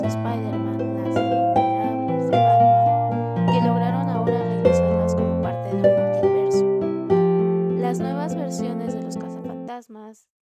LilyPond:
\new Staff \with { instrumentName = "Nylon-string guitar" } { \time 3/4 \key f \major \tempo 4 = 77 << { e''4. f''8 g''4 | f''4. bes''8 r8 bes'8 | c''4. d''8 g'4 | g'4 f'4 r4 | } \\ { \tuplet 3/2 { a,8 c'8 e'8 c''8 e'8 c''8 e'8 c'8 e8 } | \tuplet 3/2 { bes,8 bes8 d'8 bes8 f8 bes8 d'8 bes8 f8 } | \tuplet 3/2 { f,8 a8 <a c'>8 bes,8 g8 <g d'>8 c8 g8 <g e'>8 } | \tuplet 3/2 { f8 a8 c'8 a8 c'8 a8 c'8 a8 c'8 } | } >> }